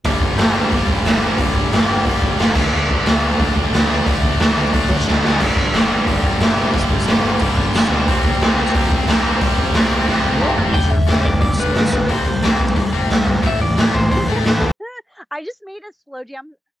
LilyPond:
<<
  \new Staff \with { instrumentName = "Lead electric guitar" } { \time 4/4 \key c \lydian \tempo 4 = 179 r1 | r1 | r1 | r1 |
r1 | r1 | r1 | r1 |
g''8 e''8.~ e''32 c''32 d''8 d''8 b'4 b'8 | c''4 r2. | e''8 d''4 c''8 c''8 a'4 a'8 | }
  \new Staff \with { instrumentName = "Distorted electric guitar" } { \clef bass \time 4/4 \key c \lydian <g, d g>4 <g, d g>8 <g, d g>8 <g, d g>4 <g, d g>8 <g, d g>8 | <g, d g>4 <g, d g>8 <g, d g>8 <g, d g>4 <g, d g>8 <d a d'>8 | <d a d'>4 <d a d'>8 <d a d'>8 <d a d'>4 <d a d'>8 <d a d'>8 | <d a d'>4 <d a d'>8 <d a d'>8 <d a d'>4 <d a d'>8 <d a d'>8 |
<g, d g>4 <g, d g>8 <g, d g>8 <g, d g>4 <g, d g>8 <g, d g>8 | <g, d g>4 <g, d g>8 <g, d g>8 <g, d g>4 <g, d g>8 <g, d g>8 | <c g c'>4 <c g c'>8 <c g c'>8 <c g c'>4 <c g c'>8 <c g c'>8 | <c g c'>4 <c g c'>8 <c g c'>8 <c g c'>4 <c g c'>8 <c g c'>8 |
r1 | r1 | r1 | }
  \new Staff \with { instrumentName = "Distorted electric guitar" } { \clef bass \time 4/4 \key c \lydian <g, d g>4 <g, d g>8 <g, d g>8 <g, d g>4 <g, d g>8 <g, d g>8 | <g, d g>4 <g, d g>8 <g, d g>8 <g, d g>4 <g, d g>8 <d a d'>8 | <d a d'>4 <d a d'>8 <d a d'>8 <d a d'>4 <d a d'>8 <d a d'>8 | <d a d'>4 <d a d'>8 <d a d'>8 <d a d'>4 <d a d'>8 <d a d'>8 |
<g, d g>4 <g, d g>8 <g, d g>8 <g, d g>4 <g, d g>8 <g, d g>8 | <g, d g>4 <g, d g>8 <g, d g>8 <g, d g>4 <g, d g>8 <g, d g>8 | <c g c'>4 <c g c'>8 <c g c'>8 <c g c'>4 <c g c'>8 <c g c'>8 | <c g c'>4 <c g c'>8 <c g c'>8 <c g c'>4 <c g c'>8 <c g c'>8 |
<g, d g>8 <g, d>8 <g, d g>8 <g, d>8 <g, d>8 <g, d g>8 <g, d>8 <g, d>8 | <c g c'>8 <c g>8 <c g c'>8 <c g>8 <c g>8 <c g c'>8 <c g>8 <c g>8 | <a, e a>8 <a, e>8 <a, e a>8 <a, e>8 <a, e>8 <a, e a>8 <a, e>8 <a, e>8 | }
  \new Staff \with { instrumentName = "Picked electric bass" } { \clef bass \time 4/4 \key c \lydian g,,4 g,,4 g,,4 g,,4 | g,,8 g,,8 g,,8 g,,8 g,,8 g,,8 g,,8 d,8 | d,4 d,4 d,4 d,4 | d,8 d,8 d,8 d,8 d,8 d,8 d,8 d,8 |
g,,4 g,,4 g,,4 g,,4 | g,,8 g,,8 g,,8 g,,8 g,,8 g,,8 g,,8 d,8 | c,4 c,4 c,4 c,4 | c,8 c,8 c,8 c,8 c,8 c,8 c,8 fis,,8 |
g,,8 g,,8 g,,8 g,,8 g,,8 g,,8 g,8 g,,8 | c,8 c,8 c,8 c,8 c,8 g,,8 c,8 g,8 | a,,8 a,,8 a,,8 a,,8 a,,8 a,,8 a,8 ees,8 | }
  \new DrumStaff \with { instrumentName = "Drums" } \drummode { \time 4/4 <hho bd>8 bd8 <hho sn>4 <hho bd>8 bd8 <hho sn>4 | <hho bd>8 bd8 <hho sn>4 <hho bd>8 bd8 <hho sn>8 <cymc bd>8 | r8 bd8 <hho sn>4 <hho bd>8 bd8 <hho sn>4 | <hho bd>8 bd8 <hho sn>4 <hho bd>8 bd8 sn8 sn8 |
<cymc hho bd>8 bd8 <hho sn>4 <hho bd>8 bd8 <hho sn>4 | <hho bd>8 bd8 <hho sn>4 <hho bd>8 bd8 <hho sn>4 | <hho bd>8 bd8 <hho sn>4 <hho bd>8 bd8 <hho sn>4 | <hho bd>8 bd8 <hho sn>4 <bd sn>4 toml8 tomfh8 |
<hho bd>4 <hho sn>8 bd8 <hho bd>4 <hho sn>8 bd8 | <hho bd>4 <hho sn>8 bd8 <hho bd>4 <hho sn>8 bd8 | <hho bd>4 <hho sn>8 bd8 <hho bd>4 <hho sn>8 bd8 | }
>>